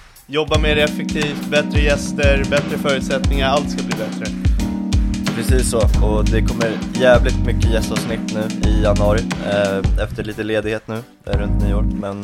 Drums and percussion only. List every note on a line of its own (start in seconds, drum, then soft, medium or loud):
0.54 kick loud
0.54 closed hi-hat medium
0.87 closed hi-hat medium
1.09 closed hi-hat medium
1.22 cross-stick medium
1.22 snare loud
1.22 closed hi-hat medium
1.43 closed hi-hat soft
1.56 closed hi-hat medium
1.75 kick loud
1.75 closed hi-hat soft
1.90 closed hi-hat medium
2.23 kick medium
2.23 closed hi-hat medium
2.44 closed hi-hat medium
2.57 cross-stick medium
2.57 snare loud
2.57 closed hi-hat medium
2.89 closed hi-hat medium
3.11 closed hi-hat soft
3.24 kick loud
3.24 closed hi-hat medium
3.57 closed hi-hat medium
3.78 closed hi-hat medium
3.91 cross-stick medium
3.91 snare loud
3.91 closed hi-hat medium
4.12 closed hi-hat soft
4.25 closed hi-hat medium
4.45 kick loud
4.45 closed hi-hat medium
4.60 closed hi-hat medium
4.93 kick medium
4.93 closed hi-hat medium
5.14 closed hi-hat medium
5.26 cross-stick medium
5.26 snare loud
5.26 closed hi-hat loud
5.49 kick medium
5.59 closed hi-hat medium
5.80 kick loud
5.80 closed hi-hat soft
5.94 kick loud
5.94 closed hi-hat medium
6.26 closed hi-hat medium
6.48 closed hi-hat medium
6.61 cross-stick loud
6.61 snare loud
6.61 closed hi-hat medium
6.82 closed hi-hat soft
6.95 closed hi-hat medium
7.15 kick loud
7.15 closed hi-hat medium
7.29 closed hi-hat medium
7.62 kick medium
7.62 closed hi-hat medium
7.83 closed hi-hat medium
7.96 cross-stick medium
7.96 snare loud
7.96 closed hi-hat loud
8.28 closed hi-hat medium
8.50 closed hi-hat soft
8.63 kick loud
8.63 closed hi-hat medium
8.85 closed hi-hat soft
8.96 closed hi-hat medium
9.18 closed hi-hat medium
9.31 cross-stick loud
9.31 snare loud
9.31 closed hi-hat medium
9.52 snare soft
9.52 closed hi-hat soft
9.65 closed hi-hat medium
9.84 kick loud
9.84 closed hi-hat soft
11.33 kick loud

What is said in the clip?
jobba mer effektivt, bättre gäster, bättre förutsättningar, allt ska bli bättre. Precis så, och det kommer jävligt mycket gästavsnitt nu i januari eh, Efter lite ledighet nu, runt nyår Men